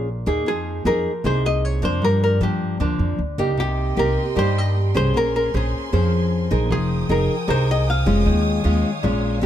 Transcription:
0.00 0.23 A#1 medium
0.00 0.45 A#2 soft
0.26 0.46 D#2 medium
0.26 0.82 A#3 medium
0.26 0.82 D#4 medium
0.26 0.82 G#4 medium
0.46 0.83 F2 medium
0.46 1.22 F3 medium
0.46 0.86 G#4 medium
0.85 1.03 F2 medium
0.85 1.11 A#3 medium
0.85 1.11 D#4 medium
0.85 1.11 G#4 medium
0.85 1.26 A#4 medium
1.24 1.79 C2 medium
1.24 2.00 C3 medium
1.24 1.80 A#3 medium
1.24 1.80 D#4 medium
1.24 1.80 G#4 medium
1.24 1.46 C5 medium
1.46 1.65 D#5 medium
1.65 1.84 C#5 medium
1.82 2.03 F2 medium
1.82 2.38 F3 medium
1.82 2.38 A#3 medium
1.82 2.38 D4 medium
1.82 2.04 C5 medium
2.02 2.78 G2 medium
2.02 2.39 G2 medium
2.02 2.22 A#4 medium
2.24 2.43 A#4 medium
2.41 2.59 G2 medium
2.41 2.77 F3 medium
2.41 2.77 A#3 medium
2.41 2.77 D4 medium
2.41 2.79 G4 medium
2.80 2.98 D2 medium
2.80 3.56 D3 soft
2.80 3.19 F3 medium
2.80 3.19 A#3 medium
2.80 3.19 D4 medium
2.99 3.17 F2 medium
3.19 3.36 D2 medium
3.38 3.58 C#2 medium
3.38 3.94 A#3 medium
3.38 3.94 D#4 medium
3.38 3.94 G4 medium
3.58 3.95 C2 medium
3.58 4.34 C3 medium
3.58 3.99 G4 medium
3.58 6.67 A#4 medium
3.58 5.12 D#5 medium
3.58 5.12 G5 medium
3.58 5.12 C6 medium
3.97 4.15 C2 medium
3.97 4.22 A#3 medium
3.97 4.22 D#4 medium
3.97 4.22 G4 medium
3.97 4.38 A#4 medium
4.35 5.12 G2 medium
4.35 4.91 G2 medium
4.35 4.75 A#3 medium
4.35 4.75 D#4 medium
4.35 4.75 G4 medium
4.35 4.58 C5 medium
4.58 4.96 D#5 loud
4.95 5.15 C2 medium
4.95 5.50 C#4 medium
4.95 5.50 G#4 medium
4.95 5.50 C5 medium
4.95 5.16 C5 medium
5.14 5.51 A#1 medium
5.14 5.90 A#3 medium
5.14 5.34 A#4 loud
5.14 6.69 G#5 medium
5.14 6.69 C6 medium
5.36 5.53 A#4 medium
5.54 5.72 A#1 medium
5.54 5.89 C#4 soft
5.54 5.90 G#4 soft
5.54 5.91 G#4 medium
5.54 5.90 C5 medium
5.92 6.47 F2 medium
5.92 6.68 F3 medium
5.92 6.48 C#4 medium
5.92 6.48 G#4 medium
5.92 6.48 C5 medium
6.51 6.72 A#1 medium
6.51 7.06 D#4 medium
6.51 7.06 G#4 medium
6.51 7.06 A#4 medium
6.70 7.07 F1 medium
6.70 7.46 F3 medium
6.70 7.11 G#4 medium
6.70 8.24 A#4 medium
6.70 8.24 G5 medium
6.70 9.40 G#5 medium
6.70 9.40 D#6 medium
7.09 7.27 F1 medium
7.09 7.34 D#4 medium
7.09 7.34 G#4 medium
7.09 7.35 A#4 medium
7.09 7.50 A#4 medium
7.47 8.02 C2 medium
7.47 8.24 C3 medium
7.47 7.86 D#4 medium
7.47 7.87 G#4 soft
7.47 7.87 A#4 medium
7.47 7.69 C5 medium
7.71 7.89 D#5 medium
7.90 9.40 F5 medium
8.06 8.28 F1 medium
8.06 8.61 G#3 medium
8.06 8.62 C#4 medium
8.06 8.62 F4 medium
8.25 8.62 D#2 medium
8.25 9.02 D#3 medium
8.25 9.41 C#5 medium
8.25 9.41 F5 medium
8.64 8.83 D#2 medium
8.64 8.89 G#3 medium
8.64 8.90 C#4 soft
8.64 8.90 F4 medium
9.03 9.40 A#1 medium
9.03 9.40 A#2 medium
9.03 9.41 G#3 medium
9.03 9.41 C#4 medium
9.03 9.41 F4 medium
9.41 9.45 A#3 medium
9.41 9.45 C#4 soft

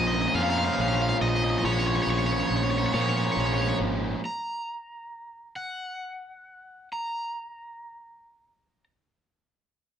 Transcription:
0.00 0.26 A#1 loud
0.00 0.36 A#2 medium
0.00 0.35 F3 loud
0.00 0.34 A#3 loud
0.00 0.33 C#4 loud
0.07 0.14 D#5 loud
0.14 0.21 D#5 medium
0.22 0.28 D#5 medium
0.28 0.35 D#5 medium
0.34 0.69 F2 loud
0.34 1.62 A#2 medium
0.34 1.63 F3 medium
0.34 1.64 A#3 loud
0.34 1.65 C#4 loud
0.34 0.42 F5 loud
0.43 0.49 F5 medium
0.50 0.57 F5 medium
0.58 0.64 F5 medium
0.65 0.72 F5 medium
0.73 0.81 F5 medium
0.78 1.12 A#1 loud
0.78 0.88 F5 medium
0.89 0.95 F5 medium
0.95 1.02 F5 medium
1.02 1.09 F5 medium
1.09 1.16 F5 medium
1.21 1.55 A#1 medium
1.21 1.28 D#5 medium
1.28 1.36 D#5 medium
1.36 1.43 D#5 medium
1.44 1.50 D#5 medium
1.50 1.58 D#5 medium
1.58 1.65 D#5 medium
1.63 1.98 A#1 loud
1.63 2.90 A#2 medium
1.63 2.91 F3 loud
1.63 2.91 A#3 loud
1.63 2.91 C#4 loud
1.63 1.72 C#5 medium
1.73 1.79 C#5 medium
1.79 1.86 C#5 medium
1.87 1.95 C#5 medium
1.96 2.02 C#5 medium
2.03 2.10 C#5 medium
2.07 2.41 A#1 medium
2.07 2.18 C#5 medium
2.18 2.26 C#5 medium
2.26 2.32 C#5 medium
2.33 2.40 C#5 medium
2.40 2.47 C#5 medium
2.48 2.85 A#1 medium
2.48 2.55 C#5 medium
2.57 2.63 C#5 medium
2.64 2.70 C#5 medium
2.71 2.78 C#5 medium
2.78 2.86 C#5 medium
2.86 2.94 C#5 medium
2.92 3.28 A#2 medium
2.92 4.21 A#2 medium
2.92 4.21 F3 medium
2.92 4.21 A#3 medium
2.92 4.20 C#4 medium
2.92 3.01 C#5 medium
3.01 3.09 C#5 medium
3.09 3.17 C#5 medium
3.17 3.24 C#5 medium
3.25 3.32 C#5 medium
3.32 3.39 C#5 medium
3.37 3.71 A#1 loud
3.37 3.46 C#5 medium
3.46 3.54 C#5 medium
3.54 3.61 C#5 medium
3.62 3.68 C#5 medium
3.69 3.76 C#5 medium
3.80 4.14 G#1 medium
4.25 5.56 A#5 medium
5.56 6.88 F#5 medium
6.93 8.84 A#5 medium

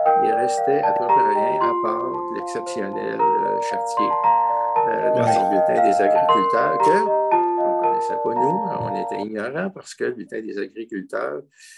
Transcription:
0.06 1.06 A#4 medium
0.06 0.83 G5 loud
0.32 0.73 D5 medium
0.58 0.99 F5 soft
0.83 1.09 D5 soft
0.83 1.09 A5 medium
1.09 1.60 G4 medium
1.09 1.61 A#5 medium
1.35 1.59 D#5 soft
1.35 1.59 G5 soft
1.61 3.15 F4 soft
1.61 2.66 C6 medium
1.87 2.30 C5 soft
2.14 2.56 A5 soft
2.40 2.82 F5 soft
2.66 3.08 C5 soft
2.93 3.19 A5 soft
3.19 4.71 A#4 medium
3.19 3.97 A#5 medium
3.45 3.87 D5 soft
3.71 4.12 F5 soft
3.97 4.39 D5 soft
3.97 4.10 C6 medium
4.10 4.23 A5 medium
4.24 4.65 F5 soft
4.24 4.76 A#5 medium
4.49 4.75 D5 soft
4.75 6.25 A#4 medium
4.75 5.27 A5 medium
5.02 5.43 D#5 soft
5.27 5.68 F5 soft
5.27 5.78 G5 medium
5.53 5.94 D#5 soft
5.78 6.16 F5 medium
6.04 6.29 D#5 medium
6.16 6.29 A5 medium
6.29 6.78 A#4 medium
6.29 6.80 C6 loud
6.54 6.77 D5 soft
6.54 6.77 F5 medium
6.80 7.30 G4 medium
6.80 7.05 A#5 medium
7.06 7.29 D#5 soft
7.06 7.29 A#5 soft
7.32 7.82 F4 medium
7.32 7.82 A5 loud
7.58 7.81 D#5 soft
7.58 7.81 F5 soft
7.83 9.24 A#4 soft
7.83 8.36 A5 medium
8.10 8.52 D5 soft
8.36 8.78 F5 soft
8.36 8.88 A#5 medium
8.62 9.04 D5 soft
8.88 9.24 F5 soft
9.15 9.24 D5 soft

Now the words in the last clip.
il restait à peu près rien à part l'exceptionnel euh, Chartier euh, dans son bulletin des agriculteurs que on ne connaissait pas nous, on était ignorants parce que le bulletin des agriculteurs,